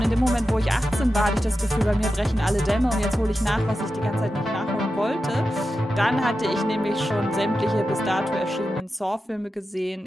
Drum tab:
HH |x-oxx-oxx-oxx-ox|x-oxx-oxx-oxx-ox|----------------|----------------|
SH |xxxxxxxxxxxxxxxx|xxxxxxxxxxxxxxxx|----------------|----------------|
BD |o---o---o---o---|o---o---o---o---|----------------|----------------|

HH |----------------|
SH |----------------|
BD |----------------|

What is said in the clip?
in dem Moment, wo ich 18 war, hatte ich das Gefühl, bei mir brechen alle Dämme und jetzt hole ich nach, was ich die ganze Zeit nicht nachholen wollte. Dann hatte ich nämlich schon sämtliche bis dato erschienenen Saw-Filme gesehen.